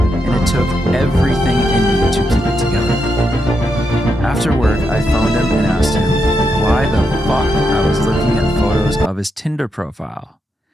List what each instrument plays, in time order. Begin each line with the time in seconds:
Already playing: sub bass F1, trombone section F3 A3, analog synth pad F3 F4 A4 F5, french horn section C4, violin section C5 C6
0.12 cello section F2, analog synth bass F2, viola section G3 E4, synth pluck F4, taiko mid
0.26 tuba F1, double bass section F1, cello section F2, analog synth bass F3, viola section A3 F4, synth pluck C4, taiko mid
0.41 cello section F2, analog synth bass F2, synth pluck F3, viola section A3 F4, taiko
0.55 tuba F1, double bass section F1, cello section F2, analog synth bass F3, viola section G3 E4, synth pluck C4, taiko mid
0.70 cello section F2, analog synth bass F3, viola section A3 F4, synth pluck C4
0.84 tuba F1, double bass section F1, cello section F2, analog synth bass F2, synth pluck F3, viola section A3 F4
0.99 cello section F2, analog synth bass F2, viola section G3 E4, synth pluck A3, taiko mid
1.12 tuba F1, double bass section F1, cello section F2, analog synth bass F2, synth pluck F3, viola section A3 F4, french horn section G4, violin section G5 G6, taiko
1.28 cello section F2, analog synth bass F2, viola section G3 E4, synth pluck F4, taiko mid
1.42 tuba F1, double bass section F1, cello section F2, analog synth bass F2, synth pluck A3, viola section A3 F4, taiko mid
1.57 cello section F2, analog synth bass F2, synth pluck F3, viola section A3 F4, taiko
1.71 tuba F1, double bass section F1, cello section F2, analog synth bass F2, viola section G3 E4, synth pluck F4, taiko mid
1.86 cello section F2, analog synth bass F2, viola section A3 F4, synth pluck A3, taiko mid
2.00 tuba F1, double bass section F1, cello section F2, analog synth bass F2, synth pluck F3, viola section A3 F4, taiko
2.15 cello section F2, analog synth bass F2, viola section G3 E4, synth pluck F4, taiko mid
2.30 sub bass A#1, tuba A#1, double bass section A#1, cello section A#2, analog synth bass A#2, synth pluck A#3, trombone section D4, viola section D4 F4, analog synth pad D4 F4, french horn section F4, violin section F5 F6, taiko
2.44 cello section A#2, analog synth bass A#2, viola section C4 E4, synth pluck A#4, taiko mid
2.59 tuba A#1, double bass section A#1, cello section A#2, analog synth bass A#3, viola section D4 F4, synth pluck F4, taiko mid
2.74 cello section A#2, analog synth bass A#2, synth pluck A#3, viola section D4 F4, taiko
2.88 tuba A#1, double bass section A#1, cello section A#2, analog synth bass A#3, viola section C4 E4, synth pluck F4, taiko mid
3.03 cello section A#2, analog synth bass A#3, viola section D4 F4, synth pluck F4
3.17 tuba A#1, double bass section A#1, analog synth bass A#2, cello section A#2, synth pluck A#3, viola section D4 F4
3.32 cello section A#2, analog synth bass A#2, viola section C4 E4, synth pluck D4, taiko mid
3.45 tuba A#1, double bass section A#1, analog synth bass A#2, cello section A#2, synth pluck A#3, french horn section D4, viola section D4 F4, violin section D5 D6, taiko
3.61 analog synth bass A#2, cello section A#2, viola section C4 E4, synth pluck A#4, taiko mid
3.75 double bass section A#1, tuba A#1, analog synth bass A#2, cello section A#2, synth pluck D4, viola section D4 F4, taiko mid
3.90 analog synth bass A#2, cello section A#2, synth pluck A#3, viola section D4 F4, taiko
4.04 tuba A#1, double bass section A#1, analog synth bass A#2, cello section A#2, viola section C4 E4, synth pluck A#4, taiko mid
4.18 analog synth bass A#2, cello section A#2, synth pluck D4, viola section D4 F4, taiko low-mid
4.33 tuba A#1, double bass section A#1, analog synth bass A#2, cello section A#2, synth pluck A#3, viola section D4 F4, taiko high
4.48 analog synth bass A#2, cello section A#2, viola section C4 E4, synth pluck A#4, taiko low
4.62 sub bass D1, tuba D2, analog synth bass D2, cello section D2, double bass section D2, synth pluck D3, analog synth pad F3 D4 A4 D5, trombone section F3 A3, french horn section E4, violin section E5 E6, taiko
4.66 viola section A3 F4
4.77 analog synth bass D2, cello section D2, synth pluck D4, taiko mid
4.81 viola section G3 E4
4.92 tuba D2, cello section D2, double bass section D2, analog synth bass D3, synth pluck A3, viola section A3 F4, taiko mid
5.06 analog synth bass D2, cello section D2, synth pluck D3, viola section A3 F4, taiko
5.21 tuba D2, cello section D2, double bass section D2, analog synth bass D3, viola section G3 E4, synth pluck A3, taiko mid
5.36 cello section D2, analog synth bass D3, synth pluck A3, viola section A3 F4
5.50 tuba D2, analog synth bass D2, cello section D2, double bass section D2, synth pluck D3, viola section A3 F4
5.65 analog synth bass D2, cello section D2, synth pluck F3, viola section G3 E4, taiko mid
5.78 analog synth bass D2, tuba D2, cello section D2, double bass section D2, synth pluck D3, french horn section A4, violin section A5 A6, taiko
5.82 viola section A3 F4
5.94 analog synth bass D2, cello section D2, viola section G3 E4, synth pluck D4, taiko mid
6.09 analog synth bass D2, tuba D2, double bass section D2, cello section D2, synth pluck F3, viola section A3 F4, taiko mid
6.23 analog synth bass D2, cello section D2, synth pluck D3, viola section A3 F4, taiko
6.38 tuba D2, cello section D2, analog synth bass D2, double bass section D2, viola section G3 E4, synth pluck D4, taiko mid
6.52 cello section D2, analog synth bass D2, synth pluck F3, viola section A3 F4, taiko mid
6.67 cello section D2, analog synth bass D2, tuba D2, double bass section D2, synth pluck D3, viola section A3 F4, taiko
6.81 analog synth bass D2, cello section D2, viola section G3 E4, synth pluck D4, taiko mid
6.96 analog synth bass D2, cello section D2, tuba D2, double bass section D2, synth pluck D3, viola section A3 F4, french horn section G4, violin section G5 G6, taiko
7.11 analog synth bass D2, cello section D2, viola section G3 E4, synth pluck D4, taiko mid
7.25 cello section D2, tuba D2, double bass section D2, analog synth bass D3, viola section A3 F4, synth pluck A3, taiko mid
7.40 analog synth bass D2, cello section D2, synth pluck D3, viola section A3 F4, taiko
7.54 cello section D2, tuba D2, double bass section D2, analog synth bass D3, viola section G3 E4, synth pluck A3, taiko mid
7.69 cello section D2, analog synth bass D3, synth pluck A3, viola section A3 F4
7.83 analog synth bass D2, cello section D2, tuba D2, double bass section D2, synth pluck D3, viola section A3 F4
7.97 analog synth bass D2, cello section D2, synth pluck F3, viola section G3 E4, taiko mid
8.12 analog synth bass D2, cello section D2, tuba D2, double bass section D2, synth pluck D3, viola section A3 F4, french horn section F4, violin section F5 F6, taiko
8.26 analog synth bass D2, cello section D2, viola section G3 E4, synth pluck D4, taiko mid
8.41 cello section D2, analog synth bass D2, tuba D2, double bass section D2, synth pluck F3, viola section A3 F4, taiko mid
8.56 analog synth bass D2, cello section D2, synth pluck D3, viola section A3 F4, taiko
8.70 cello section D2, tuba D2, analog synth bass D2, double bass section D2, viola section G3 E4, synth pluck D4, french horn section A4, violin section A5 A6, taiko mid
8.85 cello section D2, analog synth bass D2, synth pluck F3, viola section A3 F4, taiko mid
8.99 cello section D2, analog synth bass D2, double bass section D2, tuba D2, synth pluck D3, viola section A3 F4, taiko